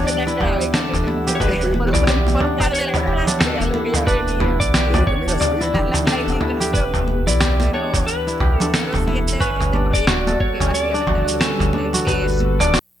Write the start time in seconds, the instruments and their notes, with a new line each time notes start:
Already playing: analog synth pad E3 B3 G4 F#5, kora D4 E4 G4 D5
0.07 electric slide guitar D5, shaker
0.27 kora E4, shaker
0.40 sub bass E1, kora G4, kick, mid tom, low conga
0.61 shaker
0.74 kora D4, electric slide guitar A4, snare, shaker
0.93 sub bass E1, mid tom, shaker
1.07 kora E4, high conga
1.27 kora G4, low conga, shaker
1.35 electric slide guitar C#5
1.40 sub bass E1, electric slide guitar B4, kick, mid tom, shaker
1.61 shaker
1.74 high conga
1.93 sub bass B1, kora E4, electric slide guitar D5, mid tom, shaker
2.07 kora G4, snare, shaker
2.27 high bongo, high conga, shaker
2.40 kora D4, mid tom
2.60 sub bass E1, kick, shaker
2.73 electric slide guitar C#5, shaker
2.94 kora E4, mid tom, shaker
3.07 sub bass E1, kora G4
3.27 kora D4, low conga, shaker
3.40 electric slide guitar A4, snare, mid tom, shaker
3.60 sub bass E1, high bongo, shaker
3.74 kora E4, high conga
3.94 mid tom, shaker
4.07 sub bass E1, kora D4, electric slide guitar B4, kick, shaker
4.28 shaker
4.40 kora E4, mid tom, high conga
4.60 sub bass B1, electric slide guitar D5, kick, shaker
4.74 kora G4, snare, shaker
4.94 kora D5, mid tom, high bongo, high conga, shaker
5.07 electric slide guitar C#5, kick
5.27 sub bass E1, kora D4, shaker
5.40 electric slide guitar D5, mid tom, shaker
5.61 kora E4, shaker
5.74 sub bass E1, kora G4, kick, low conga
5.94 mid tom, shaker
6.07 kora D4, electric slide guitar A4, snare, shaker
6.27 sub bass E1, shaker
6.40 kora E4, mid tom, high conga
6.60 kora G4, low conga, shaker
6.73 sub bass E1, electric slide guitar B4, kick, shaker
6.94 mid tom, shaker
7.08 high conga
7.27 sub bass B1, kora E4, electric slide guitar D5, low conga, shaker
7.41 kora G4, snare, mid tom, shaker
7.60 high bongo, high conga, shaker
7.73 kora D4, electric slide guitar C#5
7.93 sub bass E1, kick, mid tom, shaker
8.07 electric slide guitar B4, shaker
8.27 kora E4, shaker
8.40 sub bass B1, kora G4, mid tom
8.59 kora D4, electric slide guitar A4, low conga, shaker
8.74 electric slide guitar A4, snare, shaker
8.93 sub bass E1, mid tom, high bongo, shaker
9.07 kora E4, high conga
9.28 shaker
9.40 sub bass G1, analog synth pad G3, kora C#4, electric slide guitar B4, kick, shaker
9.61 mid tom, shaker
9.73 kora D4, high conga
9.93 sub bass D1, electric slide guitar D5, kick, shaker
10.07 kora F#4, analog synth pad A4, snare, mid tom, shaker
10.15 analog synth pad D3
10.27 kora A4, high bongo, high conga, shaker
10.40 electric slide guitar C#5, kick
10.60 sub bass G1, kora C#4, mid tom, shaker
10.74 electric slide guitar D5, shaker
10.94 kora D4, shaker
11.07 sub bass G1, kora F#4, kick, mid tom, low conga
11.24 analog synth pad B4
11.28 shaker
11.41 kora C#4, electric slide guitar A4, snare, shaker
11.60 sub bass G1, mid tom, shaker
11.73 kora D4, high conga
11.93 kora F#4, low conga, shaker
12.07 sub bass G1, electric slide guitar B4, kick, mid tom, shaker
12.28 shaker
12.40 high conga
12.60 sub bass D1, kora D4, electric slide guitar D5, mid tom, shaker
12.74 kora F#4, snare, shaker